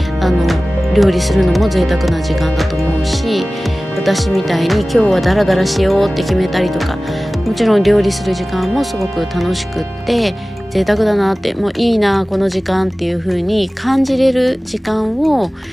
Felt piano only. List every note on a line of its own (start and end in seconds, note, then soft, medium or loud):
0.00 0.51 D#3 medium
0.00 0.23 D#4 medium
0.00 0.77 C5 medium
0.00 1.03 D#5 medium
0.24 0.39 C4 medium
0.51 0.75 D#3 medium
0.77 1.02 C5 medium
1.03 1.18 D#5 medium
1.29 1.54 D#3 medium
1.56 1.80 D#4 medium
1.82 1.97 C4 medium
2.08 2.33 D#3 medium
2.34 2.59 C5 medium
2.61 2.75 D#5 medium
2.87 3.12 D#3 medium
3.13 3.38 C#4 medium
3.40 3.55 A#3 medium
3.65 3.91 D#3 medium
3.92 4.17 G4 medium
4.18 4.33 A#4 medium
4.45 4.70 D#3 medium
4.71 4.96 C#4 medium
4.97 5.12 A#3 medium
5.24 5.49 D#3 medium
5.50 5.75 G4 medium
5.76 5.91 A#4 medium
6.02 6.27 D#3 medium
6.29 6.54 C#4 medium
6.56 6.80 D#4 medium
6.82 7.07 C#4 medium
7.09 7.23 D#3 medium
7.35 7.59 F3 medium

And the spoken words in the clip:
あの料理するのも贅沢な時間だと思うし私みたいに今日はダラダラしようって決めたりとかもちろん料理する時間もすごく楽しくって贅沢だなってもういいなこの時間っていう風に感じれる時間を